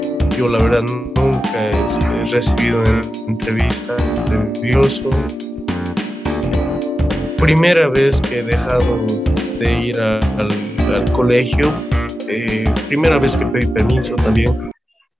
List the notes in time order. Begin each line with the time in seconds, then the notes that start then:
Already playing: C4 D4 F4 A4 D5
0.03 closed hi-hat, tambourine
0.20 G1, kick, closed hi-hat
0.31 snare, closed hi-hat, tambourine
0.49 muted slap bass stroke
0.59 A1, kick, closed hi-hat, tambourine
0.77 closed hi-hat
0.88 closed hi-hat, tambourine
1.05 muted slap bass stroke
1.16 C2 F5, kick, snare, closed hi-hat, tambourine
1.33 G5, closed hi-hat
1.44 A5, snare, closed hi-hat, tambourine
1.72 A#1 A#3 D4 F4 G4 D5 A#5, kick, open hi-hat
1.90 A1, closed hi-hat
2.01 A#1, kick, closed hi-hat, tambourine
2.29 closed hi-hat, tambourine
2.46 C2, kick, closed hi-hat
2.58 A#1, snare, closed hi-hat, tambourine
2.86 A#2, kick, closed hi-hat, tambourine
3.03 closed hi-hat
3.14 closed hi-hat, tambourine
3.42 muted slap bass stroke, snare, closed hi-hat, tambourine
3.59 A#1, kick, closed hi-hat
3.70 snare, closed hi-hat, tambourine
3.98 D2 A#3 D4 F4 G4 D5, kick, open hi-hat
4.16 A1, closed hi-hat
4.27 A#1, kick, closed hi-hat, tambourine
4.55 closed hi-hat, tambourine
4.72 C2, kick, closed hi-hat
4.83 snare, closed hi-hat, tambourine
5.01 muted slap bass stroke
5.12 D2, kick, open hi-hat, tambourine
5.29 closed hi-hat
5.40 closed hi-hat, tambourine
5.58 muted slap bass stroke
5.68 F2, snare, closed hi-hat, tambourine
5.86 closed hi-hat
5.97 snare, closed hi-hat, tambourine
6.25 D2 A#3 D4 F4 G4 D5, open hi-hat
6.43 E1, closed hi-hat
6.52 F1 C4 D4 F4 A4 D5, kick, closed hi-hat, tambourine, cowbell
6.82 closed hi-hat, tambourine
6.99 G1, kick, closed hi-hat
7.10 F1, snare, closed hi-hat, tambourine, cowbell
7.39 F2, kick, closed hi-hat, tambourine
7.56 closed hi-hat
7.67 closed hi-hat, tambourine, cowbell
7.95 muted slap bass stroke, snare, closed hi-hat, tambourine
8.12 F1, kick, closed hi-hat
8.24 snare, closed hi-hat, tambourine, cowbell
8.52 A1, kick, open hi-hat
8.70 E1, closed hi-hat
8.79 F1 C4 D4 F4 A4 C5, kick, closed hi-hat, tambourine, cowbell
9.08 closed hi-hat, tambourine
9.26 G1, kick, closed hi-hat
9.36 snare, closed hi-hat, tambourine, cowbell
9.55 muted slap bass stroke
9.65 A1, kick, closed hi-hat, tambourine
9.83 closed hi-hat
9.93 closed hi-hat, tambourine, cowbell
10.11 muted slap bass stroke
10.22 C2, kick, snare, closed hi-hat, tambourine
10.39 closed hi-hat
10.50 snare, closed hi-hat, tambourine, cowbell
10.78 A#1 A#3 D4 F4 G4 D5, kick, open hi-hat
10.96 A1, closed hi-hat
11.07 A#1, kick, closed hi-hat, tambourine, cowbell
11.35 closed hi-hat, tambourine
11.53 C2, kick, closed hi-hat
11.63 A#1, snare, closed hi-hat, tambourine, cowbell
11.92 A#2, kick, closed hi-hat, tambourine
12.09 closed hi-hat
12.20 closed hi-hat, tambourine, cowbell
12.48 muted slap bass stroke, snare, closed hi-hat, tambourine
12.66 A#1, kick, closed hi-hat
12.76 snare, closed hi-hat, tambourine, cowbell
13.04 D2 A#3 D4 F4 G4 F5, kick, open hi-hat
13.22 A1, closed hi-hat
13.33 A#1, kick, closed hi-hat, cowbell
13.61 kick, closed hi-hat
13.79 C2, kick, closed hi-hat
13.90 kick, closed hi-hat, cowbell
14.07 muted slap bass stroke
14.18 D2, kick, open hi-hat
14.35 kick, closed hi-hat
14.46 kick, closed hi-hat, cowbell
14.64 muted slap bass stroke